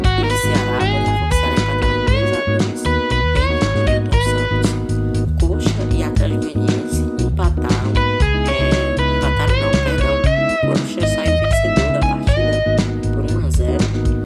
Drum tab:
HH |x-x-x-x-x-x-x-x-|x-x-x-x-x-x-x-x-|x-x-x-x-x-x-x-x-|x-x-x-x-x-x-x-x-|
SD |----o-------o---|----o-------oo--|----o-------oo--|----o-------oo--|
BD |o---------o---o-|o---------o---o-|o---------o---o-|o---------o---o-|

HH |x-x-x-x-x-x-x-x-|x-x-x-x-x-x-x-x-|x-x-x-x-x-x-x-x-|
SD |----o-------oo--|----o-------o---|----o-------oo--|
BD |o---------o---o-|o---------o---o-|o---------o---o-|